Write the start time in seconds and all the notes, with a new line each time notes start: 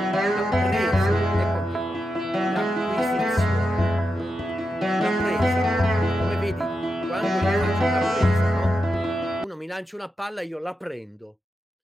Already playing: E2 B2 E3 F#3
0.13 G3, tabla na
0.28 G#3
0.37 E2
0.52 B3, tabla na, tabla ge
0.72 A3, tabla ge
0.92 G#3, tabla na, tabla ge
0.98 B2
1.11 E4
1.33 E4, tabla tin, tabla ge
1.55 tabla na
1.60 E3
1.75 tabla na
1.95 E4
2.15 E4, tabla tin
2.24 E3
2.34 F#3
2.56 G#3, tabla na
2.76 E4
2.87 E2
2.97 B3, tabla na
3.19 A3
3.37 G#3, tabla na, tabla ge
3.48 B2
3.78 E4, tabla tin, tabla ge
3.98 tabla na
4.10 E3
4.20 tabla te
4.29 tabla te
4.39 E4, tabla ke
4.49 tabla te
4.58 E4, tabla tin
4.72 E3
4.81 F#3
5.00 G#3, tabla te
5.10 tabla te
5.20 E4, tabla ke
5.29 tabla te
5.35 E2
5.39 B3, tabla na, tabla ge
5.60 A3, tabla te
5.79 G#3, tabla na, tabla ge
5.95 B2
6.02 E4
6.20 E4, tabla tin, tabla ge
6.40 tabla na
6.51 tabla ke
6.56 E3
6.60 tabla na
6.83 E4
7.01 E4, tabla tin
7.17 E3
7.21 F#3 E4, tabla na
7.41 G#3, tabla na, tabla ge
7.61 E4, tabla ge
7.78 E2 B3 E4, tabla na
8.01 A3 E4
8.20 B2 G#3, tabla na, tabla ge
8.64 tabla tin, tabla ge
8.83 E3 E4, tabla na
8.94 tabla ke
9.04 E4, tabla na
9.22 E4